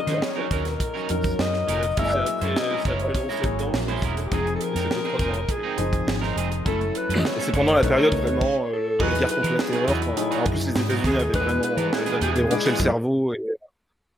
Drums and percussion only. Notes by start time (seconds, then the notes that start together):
0.07 snare, closed hi-hat
0.22 snare
0.51 kick, closed hi-hat
0.65 snare, closed hi-hat
0.80 kick, closed hi-hat
1.09 closed hi-hat
1.24 kick, closed hi-hat
1.39 snare
1.54 snare
1.69 closed hi-hat
1.83 closed hi-hat
1.97 kick, closed hi-hat
2.26 closed hi-hat
2.42 closed hi-hat
2.56 snare
2.85 kick, closed hi-hat
2.99 closed hi-hat
3.15 kick, closed hi-hat
3.44 kick, closed hi-hat
3.59 closed hi-hat
3.74 snare
3.88 closed hi-hat
4.02 kick, closed hi-hat
4.17 closed hi-hat
4.32 kick, closed hi-hat
4.47 closed hi-hat
4.61 closed hi-hat
4.76 snare, closed hi-hat
4.91 snare
5.19 kick, closed hi-hat
5.34 closed hi-hat
5.49 kick, closed hi-hat
5.78 closed hi-hat
5.93 kick, closed hi-hat
6.08 snare
6.23 snare
6.38 closed hi-hat
6.52 closed hi-hat
6.66 kick, closed hi-hat
6.81 closed hi-hat
6.95 closed hi-hat
7.10 closed hi-hat
7.25 snare
7.54 kick, closed hi-hat
7.68 closed hi-hat
7.83 kick, closed hi-hat
8.12 kick, closed hi-hat
8.27 closed hi-hat
8.41 kick, crash
9.00 kick, crash
9.15 closed hi-hat
9.29 closed hi-hat
9.44 closed hi-hat
9.59 snare
9.73 closed hi-hat
9.88 closed hi-hat
10.02 closed hi-hat
10.17 closed hi-hat
10.32 closed hi-hat
10.46 kick, closed hi-hat
10.61 closed hi-hat
10.76 snare
10.90 closed hi-hat
11.04 kick, closed hi-hat
11.19 closed hi-hat
11.34 kick, closed hi-hat
11.49 closed hi-hat
11.63 closed hi-hat
11.78 closed hi-hat
11.93 snare
12.06 closed hi-hat
12.21 closed hi-hat
12.36 closed hi-hat
12.51 closed hi-hat
12.66 closed hi-hat
12.80 kick, closed hi-hat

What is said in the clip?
En quoi. 2004, euh, je pense. On est là-dessus. C'est après, c'est après le 11 septembre, c'est sûr. Et c'est 2-3 ans après, quoi. Et c'est pendant la période vraiment euh, le- la guerre contre la terreur quand, alors, en plus les États-Unis avaient vraiment euh, Bah, débranché le Bush, euh, cerveau et,